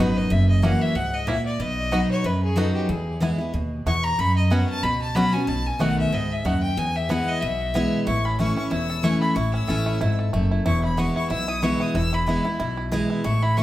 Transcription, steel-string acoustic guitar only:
Already playing: F#2 F#3
0.00 B3 D#4 F#4
0.30 F#2
0.62 E3 A#3 C#4 F#4
0.95 G#2
1.27 A#2
1.60 B2
1.91 F#3 B3 D#4 F#4
2.24 F#2
2.56 F#3 B3 D#4 F#4
2.89 E2
3.20 E3 G#3 B3 E4
3.38 B3 E4
3.54 B2
3.87 E2
4.19 F#2
4.50 F#3 B3 C#4 F#4
4.83 B2
5.15 F#3 B3 C#4 F#4
5.33 C#4 F#4
5.47 B2
5.79 D#3 A3 B3 F#4
6.12 G#2
6.45 F#2
6.77 E2
7.09 E3 G#3 B3 E4
7.42 B2
7.74 E3 G#3 B3 E4
8.07 A2
8.39 E3 A3 C#4 E4
8.56 C#4 E4
8.71 E2
9.03 E3 A3 C#4 E4
9.36 A2
9.67 E3 A3 C#4 E4
10.01 G#2
10.34 F#2
10.66 E2
10.97 E3 G#3 B3 E4
11.30 B2
11.62 E3 G#3 B3 E4
11.95 E2
12.27 E3 G#3 B3 E4
12.44 B3 E4
12.60 B2
12.92 E3 G#3 B3 E4
13.24 A2
13.57 E3 A3 C#4

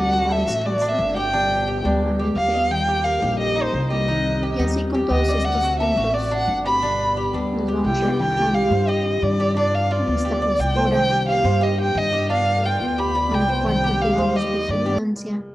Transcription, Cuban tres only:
Already playing: D5
0.13 F#4
0.31 A4
0.47 F#4
0.81 D4
1.16 G4
1.33 D4
1.68 G4
1.85 D4
2.19 G4
2.54 D#5
2.88 G4
3.05 A#4
3.22 G4
3.56 D#4
3.90 G4
4.08 D#4
4.43 G4
4.59 D#4
4.94 G4
5.28 D5
5.63 F#4
5.80 A4
5.97 F#4
6.31 D4
6.65 G4
6.83 D4
7.17 G4
7.34 D4
7.68 G4
8.02 D5
8.37 G4
8.71 C5
8.88 G4
9.40 G4
9.57 D4
9.91 F4
10.25 G4
10.42 D5
10.76 C5
11.10 G4
11.45 C5
11.61 G4
12.13 G4
12.30 D4
12.64 F4
12.98 G4
13.15 D5
13.49 C5
13.84 G4
14.18 C5
14.35 G4
14.86 G4

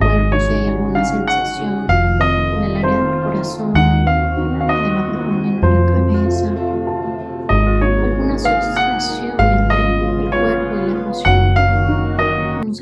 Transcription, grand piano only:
0.01 D#5
0.32 C#5
0.95 F5
1.27 F#5
1.89 F5
2.21 D#5
2.83 C5
3.75 F#5
4.07 F5
4.61 F5
4.69 D#5
5.63 C5
7.49 D#5
7.81 C#5
8.45 F5
8.76 F#5
9.39 F5
9.70 D#5
10.32 C#5
11.25 F#5
11.56 F5
12.19 D#5

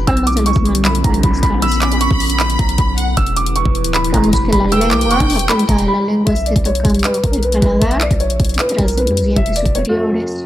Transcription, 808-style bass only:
0.07 B1
0.56 B1
1.04 B1
1.24 B1
1.43 A#1
2.11 A#1
2.59 B1
2.78 B1
3.17 E1
3.65 E1
3.85 D1
4.14 E1
4.33 E1
4.53 E1
4.91 B1
5.06 E1
5.20 E1
5.69 E1
6.27 B1
6.56 B1
6.85 B1
7.24 B1
7.62 A#1
7.82 B1
8.11 B1
8.30 A#1
8.40 B1
8.78 B1
9.07 F#2
9.22 B1
9.36 E1
9.65 E1
9.85 G1

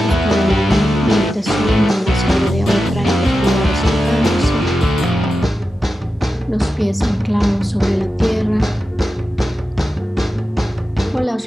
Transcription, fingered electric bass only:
0.11 E2
0.50 G2
0.70 D2
1.07 A1
1.28 muted fingered electric bass stroke
1.48 G1
1.68 A1
2.08 B1
2.28 F1
2.46 F1
2.65 A1
2.86 F1
3.05 F2
3.26 C2
3.65 D2
3.85 D2
4.23 F1
4.44 G1
4.62 F1
4.83 D2
5.01 F1
5.42 A1
5.60 G1
5.82 muted fingered electric bass stroke
6.00 A1
6.21 B1
6.62 D2
6.81 G2
7.01 A1
7.19 A2
7.41 A1
7.60 A1
7.80 G2
7.99 G1
8.20 F2
8.39 A1
8.60 A1
8.77 G1
8.98 muted fingered electric bass stroke
9.16 A1
9.39 B1
9.77 D2
9.96 G2
10.17 A1
10.35 A2
10.57 A1
10.75 A1
10.96 G2
11.14 G1

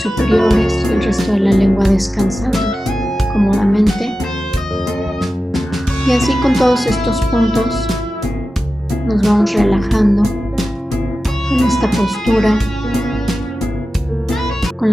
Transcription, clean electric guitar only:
0.17 F#3 C#4 E4 A4
0.84 C#3 B3 E4 G#4
1.51 C#3 B3 E4 G#4
2.19 C#3 B3 E4 G#4
2.85 C#3 B3 E4 G#4
3.53 G#3 C4 F#4 A4
4.20 G#3 C4 F#4 A4
4.87 G#3 C4 F#4 A4
5.54 G#3 C4 F#4 A4
6.21 C#3 B3 E4 G#4
6.88 C#3 B3 E4 G#4
7.55 C#3 B3 E4 G#4
8.23 C#3 B3 E4 G#4
8.90 C#3 B3 E4 G#4
9.57 C#3 B3 E4 G#4
10.24 C#3 B3 E4 G#4
10.91 C#3 B3 E4 G#4
11.58 C#3 B3 E4 G#4
12.26 C#3 B3 E4 G#4
12.93 C#3 B3 E4 G#4
13.61 C#3 B3 E4 G#4
14.29 C#3 B3 E4 G#4

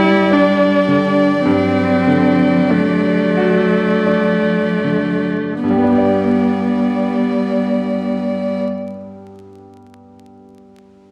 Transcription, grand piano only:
Already playing: G2 D3 D4 G4
0.31 D4
0.88 D3
1.45 G2
2.07 D3
2.70 D4
3.37 F#4
4.07 D4
4.84 D3
5.64 G2
5.70 G3
5.78 B3
5.84 D4
5.91 G4
5.98 D5

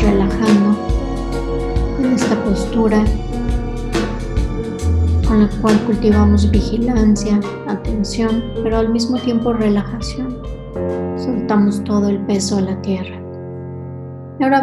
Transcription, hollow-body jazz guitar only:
2.03 C#4 F#4 A#4
2.20 C#4 F#4 A#4
3.94 D4 F#4 A4
5.25 D4 F#4 A4
6.11 D4 F#4 A4

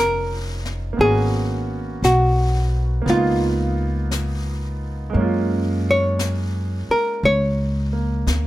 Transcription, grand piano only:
Already playing: G#3 C4 C#4 D#4 F4
0.93 A#3 B3
1.00 C#4 F#4
3.02 A#3 B3
3.10 D#4 F4
5.10 G#3 A#3
5.17 C#4
5.21 F4
7.93 A#3

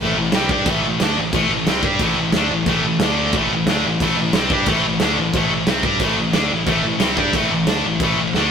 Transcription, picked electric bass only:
0.00 A1
0.15 A1
0.32 C2
0.50 G2
0.66 A1
0.84 A1
1.01 D2
1.18 A1
1.33 A1
1.49 A1
1.67 C2
1.83 G2
2.00 A1
2.16 A1
2.32 D2
2.49 A1
2.66 A1
2.83 A1
2.99 D2
3.33 A1
3.50 A1
3.66 D2
3.83 A1
4.00 A1
4.16 A1
4.33 C2
4.50 G2
4.66 A1
4.84 A1
5.00 D2
5.18 A1
5.33 A1
5.51 A1
5.67 C2
5.83 G2
6.00 A1
6.18 A1
6.34 D2
6.52 A1
6.67 A1
6.84 A1
7.00 C2
7.16 G2
7.33 A1
7.51 A1
7.66 D2
7.85 A1
8.00 A1
8.17 A1
8.33 D2

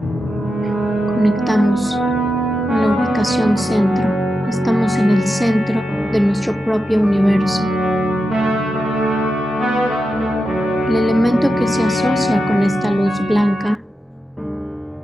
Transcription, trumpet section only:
0.06 E4 B4
1.82 E4 B4
2.68 D4
3.55 C#4 A4
4.41 C#4 A4
7.01 F#4 D5
8.73 F#4 D5
10.46 F#4 D5
11.33 F#4 D5
13.04 C#5

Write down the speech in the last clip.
Conectamos con la ubicación centro. Estamos en el centro de nuestro propio universo. El elemento que se asocia con esta luz blanca